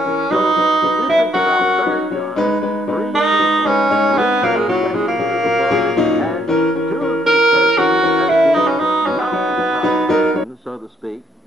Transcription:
Already playing: C#4
0.05 E3 C#4 A#4
0.31 F#3 D#4 B4
0.56 F#3 D#4 B4
0.82 F#3 D#4 B4
1.08 F#3 D#4 E4 B4
1.34 F#3 C#4 F#4 A#4
1.59 F#3 C#4 A#4
1.85 F#3 C#4 D#4
2.10 F#3 C#4 C#5
2.36 G#3 D#4 B4
2.62 G#3 D#4 B4
2.87 G#3 D#4 B4
3.13 G#3 D#4 A#4
3.39 G#3 D#4 B4
3.65 G#3 C#4 D#4 B4
3.90 G#3 D#4 C#5
4.16 G#3 B3 D#4 B4
4.42 A#2 F#3 A#3 C#4 A#4
4.56 G#3
4.68 A#2 F#3 C#4 E4
4.93 A#2 F#3 G#3 C#4 E4
5.08 A#3
5.18 A#2 F#3 C#4 G#4
5.45 A#2 F#3 C#4 A#4
5.70 A#2 F#3 C#4 G#4
5.96 A#2 F#3 C#4 D#4
6.21 A#2 F#3 C#4 C#5
6.48 E3 C#4 A#4
6.75 E3 C#4 A#4
7.00 E3 C#4 A#4
7.25 E3 C#4 A#4
7.51 E3 C#4 C#5
7.77 E3 C#4 F#4 A#4
8.03 E3 C#4 A#4
8.29 E3 C#4 E4 A#4
8.54 F#3 D#4 B4
8.67 C#4
8.79 F#3 D#4 B4
9.06 F#3 C#4 D#4 B4
9.19 B3
9.32 F#3 D#4 C#5
9.57 F#3 D#4 B4
9.83 F#3 D#4 B4
10.09 F#3 D#4 A#4
10.35 F#3 D#4 C#5

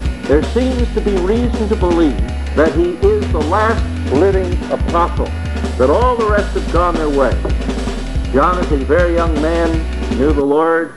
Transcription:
Already playing: B3
0.04 E3 G#3 C#4, kick, ride
0.23 snare, ride
0.32 kick
0.41 C#2, snare, open hi-hat
0.52 ride
0.60 snare, ride
0.70 snare
0.79 G#1, kick, ride
0.98 ride
1.06 snare
1.16 snare, ride
1.26 snare
1.35 C#2, snare, ride
1.44 kick
1.53 snare, open hi-hat
1.63 ride
1.73 ride
1.81 kick
1.91 G#1, snare, ride
2.00 snare
2.10 ride
2.19 kick
2.28 C#2, ride
2.46 ride
2.56 snare
2.65 snare, ride
2.75 kick
2.84 ride
3.02 E2 G3 D4, kick, ride
3.21 snare, ride
3.31 kick
3.40 snare, open hi-hat
3.50 ride
3.59 snare, ride
3.69 snare
3.77 E2, kick, ride
3.96 ride
4.06 snare
4.14 E2, snare, ride
4.24 snare
4.33 kick, ride
4.43 snare
4.52 kick, ride
4.61 snare
4.71 ride
4.80 kick
4.88 B1, snare, ride
4.98 snare
5.08 ride
5.17 kick
5.26 E2, ride
5.45 D2, ride
5.55 snare
5.64 snare, open hi-hat
5.73 ride
5.81 snare, ride
5.92 snare
6.00 E3 A3 C4, kick, ride
6.19 snare, ride
6.29 kick
6.37 A1, snare, open hi-hat
6.47 ride
6.57 snare, ride
6.67 snare
6.75 E1, kick, ride
6.94 snare, open hi-hat
7.04 ride
7.12 snare, ride
7.22 snare
7.31 A1, kick, ride
7.50 kick, ride
7.60 snare
7.68 snare, open hi-hat
7.77 snare, open hi-hat
7.87 E1, snare, open hi-hat
7.97 snare
8.06 ride
8.15 kick
8.24 A1, ride
8.43 ride
8.52 snare
8.62 snare, ride
8.70 kick
8.80 D2, ride
8.99 B1 A3 B3 D4 F#4, kick, ride
9.17 snare, ride
9.27 kick
9.36 snare, open hi-hat
9.46 ride
9.54 snare, ride
9.64 snare
9.74 B1, kick, ride
9.92 ride
10.01 snare
10.11 B1, snare, ride
10.21 snare
10.29 kick, ride
10.39 snare

